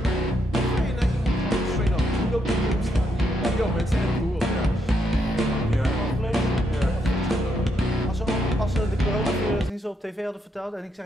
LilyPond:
<<
  \new Staff \with { instrumentName = "Overdriven electric guitar" } { \clef bass \time 4/4 \key b \minor \tempo 4 = 124 <b,, fis, b,>8 <b,, fis,>8 <b,, fis, b,>8 <b,, fis,>8 <b,, fis,>8 <b,, fis, b,>8 <fis, cis fis>8 <fis, cis>8 | <b,, fis, b,>8 <b,, fis,>8 <b,, fis, b,>8 <b,, fis,>8 <b,, fis,>8 <b,, fis, b,>8 <b,, fis,>8 <b,, fis,>8 | <b,, fis, b,>8 <b,, fis,>8 <b,, fis, b,>8 <b,, fis,>8 <a, e a>8 <a, e a>8 <d, a, d>8 <d, a,>8 | <b,, fis, b,>8 <b,, fis,>8 <b,, fis, b,>8 <b,, fis,>8 <b,, fis,>8 <b,, fis, b,>8 <b,, fis,>8 <b,, fis,>8 |
<b,, fis, b,>8 <b,, fis,>8 <b,, fis, b,>8 <b,, fis,>8 <b,, fis,>8 <b,, fis, b,>8 <fis, cis fis>8 <fis, cis>8 | }
  \new Staff \with { instrumentName = "Picked electric bass" } { \clef bass \time 4/4 \key b \minor b,,,8 b,,,8 b,,,8 b,,,8 b,,,8 fis,,8 fis,,8 ais,,8 | b,,,8 b,,,8 b,,,8 b,,,8 b,,,8 fis,,8 b,,,8 b,,,8 | b,,,8 b,,,8 b,,,8 g,,8 a,,8 e,,8 d,,8 d,,8 | b,,,8 b,,,8 b,,,8 b,,,8 b,,,8 fis,,8 b,,,8 b,,,8 |
b,,,8 b,,,8 b,,,8 b,,,8 b,,,8 fis,,8 fis,,8 cis,,8 | }
  \new DrumStaff \with { instrumentName = "Drums" } \drummode { \time 4/4 <hho bd>4 <hho sn>8 bd8 <hho bd>8 bd8 <hho sn>8. bd16 | <hho bd>16 sn8. <hho sn>8 bd16 sn16 <hho bd>8 bd8 <hho sn>8. bd16 | <hho bd>4 <hho sn>8 bd8 <hho bd>8 bd8 <hho sn>8. bd16 | <hho bd>4 <hho sn>8 bd16 sn16 <hho bd>8 bd8 <hho sn>8. bd16 |
<hho bd>4 <hho sn>8 bd8 <hho bd>8 bd8 <hho sn>8. bd16 | }
>>